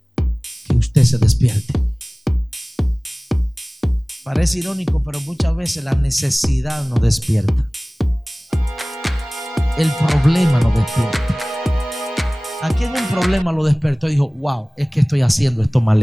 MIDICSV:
0, 0, Header, 1, 3, 480
1, 0, Start_track
1, 0, Tempo, 521739
1, 167, Time_signature, 4, 2, 24, 8
1, 12347, End_track
2, 0, Start_track
2, 0, Title_t, "Violin section"
2, 0, Program_c, 0, 48
2, 7849, Note_on_c, 0, 77, 81
2, 7850, Note_on_c, 0, 59, 73
2, 7850, Note_on_c, 0, 68, 68
2, 7850, Note_on_c, 0, 70, 67
2, 9749, Note_off_c, 0, 77, 0
2, 9772, Note_on_c, 0, 75, 81
2, 11652, Note_off_c, 0, 59, 0
2, 11652, Note_off_c, 0, 68, 0
2, 11652, Note_off_c, 0, 70, 0
2, 11670, Note_off_c, 0, 75, 0
2, 11687, Note_on_c, 0, 77, 83
2, 11688, Note_on_c, 0, 66, 68
2, 11689, Note_on_c, 0, 58, 75
2, 12347, Note_off_c, 0, 58, 0
2, 12347, Note_off_c, 0, 66, 0
2, 12347, Note_off_c, 0, 77, 0
2, 12347, End_track
3, 0, Start_track
3, 0, Title_t, "Drums"
3, 166, Note_on_c, 9, 36, 100
3, 258, Note_off_c, 9, 36, 0
3, 407, Note_on_c, 9, 46, 92
3, 499, Note_off_c, 9, 46, 0
3, 646, Note_on_c, 9, 36, 104
3, 738, Note_off_c, 9, 36, 0
3, 886, Note_on_c, 9, 46, 81
3, 978, Note_off_c, 9, 46, 0
3, 1127, Note_on_c, 9, 36, 103
3, 1219, Note_off_c, 9, 36, 0
3, 1366, Note_on_c, 9, 46, 91
3, 1458, Note_off_c, 9, 46, 0
3, 1607, Note_on_c, 9, 36, 102
3, 1699, Note_off_c, 9, 36, 0
3, 1848, Note_on_c, 9, 46, 78
3, 1940, Note_off_c, 9, 46, 0
3, 2087, Note_on_c, 9, 36, 111
3, 2179, Note_off_c, 9, 36, 0
3, 2327, Note_on_c, 9, 46, 96
3, 2419, Note_off_c, 9, 46, 0
3, 2567, Note_on_c, 9, 36, 105
3, 2659, Note_off_c, 9, 36, 0
3, 2807, Note_on_c, 9, 46, 88
3, 2899, Note_off_c, 9, 46, 0
3, 3047, Note_on_c, 9, 36, 110
3, 3139, Note_off_c, 9, 36, 0
3, 3288, Note_on_c, 9, 46, 98
3, 3380, Note_off_c, 9, 46, 0
3, 3527, Note_on_c, 9, 36, 113
3, 3619, Note_off_c, 9, 36, 0
3, 3765, Note_on_c, 9, 46, 83
3, 3857, Note_off_c, 9, 46, 0
3, 4008, Note_on_c, 9, 36, 109
3, 4100, Note_off_c, 9, 36, 0
3, 4245, Note_on_c, 9, 46, 99
3, 4337, Note_off_c, 9, 46, 0
3, 4487, Note_on_c, 9, 36, 112
3, 4579, Note_off_c, 9, 36, 0
3, 4725, Note_on_c, 9, 46, 88
3, 4817, Note_off_c, 9, 46, 0
3, 4967, Note_on_c, 9, 36, 108
3, 5059, Note_off_c, 9, 36, 0
3, 5204, Note_on_c, 9, 46, 102
3, 5296, Note_off_c, 9, 46, 0
3, 5447, Note_on_c, 9, 36, 112
3, 5539, Note_off_c, 9, 36, 0
3, 5683, Note_on_c, 9, 46, 85
3, 5775, Note_off_c, 9, 46, 0
3, 5926, Note_on_c, 9, 36, 105
3, 6018, Note_off_c, 9, 36, 0
3, 6164, Note_on_c, 9, 46, 96
3, 6256, Note_off_c, 9, 46, 0
3, 6406, Note_on_c, 9, 36, 106
3, 6498, Note_off_c, 9, 36, 0
3, 6643, Note_on_c, 9, 46, 88
3, 6735, Note_off_c, 9, 46, 0
3, 6886, Note_on_c, 9, 36, 109
3, 6978, Note_off_c, 9, 36, 0
3, 7123, Note_on_c, 9, 46, 96
3, 7215, Note_off_c, 9, 46, 0
3, 7366, Note_on_c, 9, 36, 108
3, 7458, Note_off_c, 9, 36, 0
3, 7604, Note_on_c, 9, 46, 84
3, 7696, Note_off_c, 9, 46, 0
3, 7846, Note_on_c, 9, 36, 103
3, 7847, Note_on_c, 9, 42, 57
3, 7938, Note_off_c, 9, 36, 0
3, 7939, Note_off_c, 9, 42, 0
3, 7979, Note_on_c, 9, 42, 34
3, 8071, Note_off_c, 9, 42, 0
3, 8089, Note_on_c, 9, 46, 94
3, 8091, Note_on_c, 9, 39, 54
3, 8181, Note_off_c, 9, 46, 0
3, 8183, Note_off_c, 9, 39, 0
3, 8220, Note_on_c, 9, 42, 35
3, 8312, Note_off_c, 9, 42, 0
3, 8327, Note_on_c, 9, 36, 106
3, 8328, Note_on_c, 9, 42, 59
3, 8331, Note_on_c, 9, 39, 102
3, 8419, Note_off_c, 9, 36, 0
3, 8420, Note_off_c, 9, 42, 0
3, 8423, Note_off_c, 9, 39, 0
3, 8457, Note_on_c, 9, 42, 35
3, 8549, Note_off_c, 9, 42, 0
3, 8569, Note_on_c, 9, 46, 83
3, 8661, Note_off_c, 9, 46, 0
3, 8701, Note_on_c, 9, 42, 34
3, 8793, Note_off_c, 9, 42, 0
3, 8806, Note_on_c, 9, 36, 110
3, 8809, Note_on_c, 9, 42, 55
3, 8898, Note_off_c, 9, 36, 0
3, 8901, Note_off_c, 9, 42, 0
3, 8942, Note_on_c, 9, 42, 33
3, 9034, Note_off_c, 9, 42, 0
3, 9048, Note_on_c, 9, 46, 96
3, 9140, Note_off_c, 9, 46, 0
3, 9180, Note_on_c, 9, 42, 35
3, 9272, Note_off_c, 9, 42, 0
3, 9287, Note_on_c, 9, 36, 106
3, 9289, Note_on_c, 9, 42, 54
3, 9291, Note_on_c, 9, 39, 99
3, 9379, Note_off_c, 9, 36, 0
3, 9381, Note_off_c, 9, 42, 0
3, 9383, Note_off_c, 9, 39, 0
3, 9419, Note_on_c, 9, 42, 33
3, 9511, Note_off_c, 9, 42, 0
3, 9528, Note_on_c, 9, 46, 80
3, 9620, Note_off_c, 9, 46, 0
3, 9659, Note_on_c, 9, 42, 34
3, 9751, Note_off_c, 9, 42, 0
3, 9765, Note_on_c, 9, 42, 61
3, 9767, Note_on_c, 9, 36, 103
3, 9857, Note_off_c, 9, 42, 0
3, 9859, Note_off_c, 9, 36, 0
3, 9898, Note_on_c, 9, 42, 36
3, 9990, Note_off_c, 9, 42, 0
3, 10005, Note_on_c, 9, 46, 96
3, 10097, Note_off_c, 9, 46, 0
3, 10139, Note_on_c, 9, 42, 37
3, 10231, Note_off_c, 9, 42, 0
3, 10247, Note_on_c, 9, 36, 102
3, 10250, Note_on_c, 9, 42, 60
3, 10252, Note_on_c, 9, 39, 104
3, 10339, Note_off_c, 9, 36, 0
3, 10342, Note_off_c, 9, 42, 0
3, 10344, Note_off_c, 9, 39, 0
3, 10380, Note_on_c, 9, 42, 36
3, 10472, Note_off_c, 9, 42, 0
3, 10486, Note_on_c, 9, 46, 80
3, 10488, Note_on_c, 9, 39, 54
3, 10578, Note_off_c, 9, 46, 0
3, 10580, Note_off_c, 9, 39, 0
3, 10618, Note_on_c, 9, 42, 36
3, 10710, Note_off_c, 9, 42, 0
3, 10726, Note_on_c, 9, 36, 103
3, 10727, Note_on_c, 9, 42, 62
3, 10818, Note_off_c, 9, 36, 0
3, 10819, Note_off_c, 9, 42, 0
3, 10858, Note_on_c, 9, 42, 35
3, 10950, Note_off_c, 9, 42, 0
3, 10965, Note_on_c, 9, 46, 94
3, 11057, Note_off_c, 9, 46, 0
3, 11098, Note_on_c, 9, 42, 37
3, 11190, Note_off_c, 9, 42, 0
3, 11206, Note_on_c, 9, 36, 107
3, 11206, Note_on_c, 9, 42, 58
3, 11208, Note_on_c, 9, 39, 99
3, 11298, Note_off_c, 9, 36, 0
3, 11298, Note_off_c, 9, 42, 0
3, 11300, Note_off_c, 9, 39, 0
3, 11338, Note_on_c, 9, 42, 35
3, 11430, Note_off_c, 9, 42, 0
3, 11448, Note_on_c, 9, 46, 81
3, 11540, Note_off_c, 9, 46, 0
3, 11579, Note_on_c, 9, 42, 35
3, 11671, Note_off_c, 9, 42, 0
3, 11686, Note_on_c, 9, 36, 105
3, 11687, Note_on_c, 9, 42, 65
3, 11778, Note_off_c, 9, 36, 0
3, 11779, Note_off_c, 9, 42, 0
3, 11818, Note_on_c, 9, 42, 36
3, 11910, Note_off_c, 9, 42, 0
3, 11928, Note_on_c, 9, 46, 94
3, 11930, Note_on_c, 9, 39, 53
3, 12020, Note_off_c, 9, 46, 0
3, 12022, Note_off_c, 9, 39, 0
3, 12060, Note_on_c, 9, 42, 39
3, 12152, Note_off_c, 9, 42, 0
3, 12166, Note_on_c, 9, 36, 101
3, 12169, Note_on_c, 9, 42, 62
3, 12171, Note_on_c, 9, 39, 107
3, 12258, Note_off_c, 9, 36, 0
3, 12261, Note_off_c, 9, 42, 0
3, 12263, Note_off_c, 9, 39, 0
3, 12299, Note_on_c, 9, 42, 38
3, 12347, Note_off_c, 9, 42, 0
3, 12347, End_track
0, 0, End_of_file